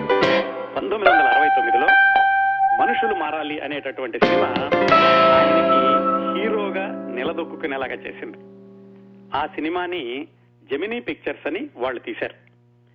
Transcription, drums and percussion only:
0.23 kick loud
0.23 closed hi-hat medium
0.23 crash medium
4.23 kick medium
4.23 snare medium
4.56 mid tom medium
4.73 floor tom medium
4.88 kick loud
4.88 crash medium

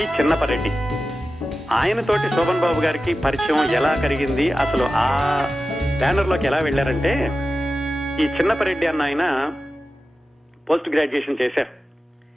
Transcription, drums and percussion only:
0.28 hi-hat pedal soft
0.28 ride medium
0.48 ride soft
0.59 ride medium
0.90 hi-hat pedal medium
0.90 ride medium
1.09 ride medium
1.51 hi-hat pedal medium
1.51 ride medium
1.70 ride soft
1.82 ride medium
2.01 snare medium
2.12 hi-hat pedal medium
2.12 ride medium
2.31 snare medium
2.31 ride soft
2.43 ride medium
2.73 hi-hat pedal medium
2.73 ride medium
3.04 ride medium
3.23 kick medium
3.34 hi-hat pedal medium
3.34 ride medium
3.45 snare soft
3.54 snare soft
3.54 ride soft
3.66 ride medium
3.96 hi-hat pedal medium
3.96 ride medium
4.27 ride medium
4.58 hi-hat pedal medium
4.58 ride medium
4.76 snare medium
4.76 ride medium
5.19 hi-hat pedal medium
5.19 ride medium
5.38 ride soft
5.49 ride medium
5.68 snare soft
5.80 hi-hat pedal medium
5.80 ride medium
5.99 ride medium
6.10 snare soft
6.41 snare medium
6.41 hi-hat pedal medium
6.61 floor tom medium
6.72 kick medium
6.72 crash medium
6.92 cymbal swell soft

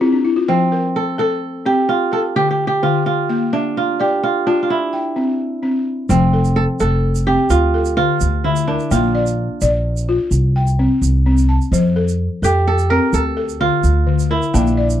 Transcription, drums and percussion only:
6.10 shaker medium
6.45 shaker soft
6.80 shaker medium
7.15 shaker soft
7.50 shaker medium
7.85 shaker soft
8.21 shaker medium
8.56 shaker soft
8.79 shaker soft
8.91 shaker medium
9.26 shaker soft
9.61 shaker medium
9.97 shaker soft
10.32 shaker medium
10.67 shaker soft
11.03 shaker medium
11.38 shaker soft
11.61 shaker soft
11.73 shaker medium
12.08 shaker medium
12.44 shaker medium
12.79 shaker medium
13.13 shaker medium
13.49 shaker medium
13.84 shaker medium
14.19 shaker medium
14.43 shaker soft
14.55 shaker medium
14.67 shaker soft
14.90 shaker soft

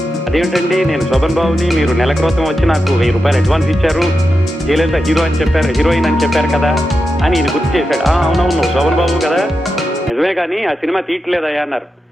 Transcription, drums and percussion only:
0.14 high bongo medium
0.14 cabasa soft
0.27 kick medium
0.43 high conga medium
0.43 cabasa medium
0.55 cross-stick loud
0.55 cabasa medium
0.72 cabasa soft
0.84 low conga medium
1.01 high bongo medium
1.01 low conga medium
1.01 cabasa medium
1.13 kick loud
1.13 cabasa medium
1.29 low conga loud
1.29 cabasa soft
1.42 high conga medium
1.58 cabasa medium
1.71 cross-stick loud
1.71 cabasa medium
1.87 cabasa soft
2.16 cabasa medium
2.29 kick loud
2.29 cabasa medium
2.45 cabasa soft
2.58 kick loud
2.74 cabasa medium
2.87 cross-stick loud
2.87 cabasa medium
3.03 kick medium
3.03 low conga medium
3.03 cabasa soft
3.15 high bongo soft
3.32 cabasa medium
3.45 kick loud
3.45 cabasa medium
3.61 low conga medium
3.61 cabasa soft
3.73 kick loud
3.73 high conga medium
3.89 cabasa medium
4.02 cross-stick loud
4.02 cabasa medium
4.19 cabasa soft
4.47 high bongo soft
4.47 cabasa medium
4.60 cabasa medium
4.76 high bongo medium
4.76 cabasa soft
4.89 kick medium
5.05 high conga medium
5.05 cabasa medium
5.17 cross-stick loud
5.17 cabasa medium
5.34 high bongo soft
5.34 cabasa soft
5.46 low conga medium
5.62 high bongo medium
5.62 low conga medium
5.62 cabasa medium
5.75 kick loud
5.75 closed hi-hat soft
5.75 cabasa soft
5.91 low conga medium
5.91 cabasa soft
6.04 closed hi-hat soft
6.04 high conga medium
6.04 low woodblock medium
6.20 closed hi-hat soft
6.20 cabasa medium
6.32 cross-stick medium
6.32 closed hi-hat medium
6.32 cabasa medium
6.49 cabasa soft
6.77 closed hi-hat soft
6.77 cabasa medium
6.77 low woodblock medium
6.90 kick loud
6.90 closed hi-hat soft
6.90 cabasa soft
7.07 cabasa soft
7.19 kick loud
7.35 closed hi-hat soft
7.35 cabasa medium
7.48 cross-stick medium
7.48 closed hi-hat medium
7.48 cabasa medium
7.48 low woodblock medium
7.64 kick medium
7.64 low conga medium
7.64 cabasa soft
7.77 high bongo soft
7.93 closed hi-hat soft
7.93 cabasa medium
8.06 kick loud
8.06 closed hi-hat medium
8.06 cabasa soft
8.22 low conga medium
8.22 cabasa soft
8.22 low woodblock medium
8.33 kick medium
8.33 closed hi-hat soft
8.33 high conga medium
8.51 closed hi-hat soft
8.51 cabasa medium
8.63 cross-stick loud
8.63 closed hi-hat medium
8.63 cabasa medium
8.80 cabasa soft
8.92 low woodblock medium
9.08 closed hi-hat soft
9.08 cabasa medium
9.21 closed hi-hat medium
9.21 cabasa soft
9.36 high bongo medium
9.36 cabasa soft
9.50 kick medium
9.66 closed hi-hat soft
9.66 high conga medium
9.66 cabasa medium
9.66 low woodblock medium
9.78 cross-stick medium
9.78 closed hi-hat medium
9.78 cabasa soft
9.95 cabasa soft

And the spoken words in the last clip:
అదేమిటండి నేను శోభన్ బాబుని మీరు నెల క్రితం వచ్చి నాకు వెయ్యి రూపాయలు అడ్వాన్స్ ఇచ్చారు. జయలలిత హీరో అని చెప్పారు హీరోయిన్ అని చెప్పారు కదా అని ఈయన గుర్తు చేశాడు. ఆ అవునవును నువ్వు శోభన్ బాబు కదా. నిజమే కానీ ఆ సినిమా తీయట్లేదయా అన్నారు.